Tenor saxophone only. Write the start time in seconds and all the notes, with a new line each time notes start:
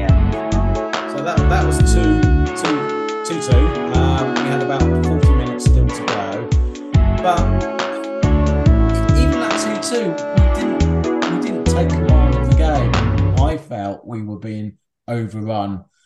0.52 E4
1.38 F#4
2.66 A4
3.33 G#4
3.95 F#4
7.38 C#4
8.24 D4
8.67 E4
9.94 D4
11.66 C#4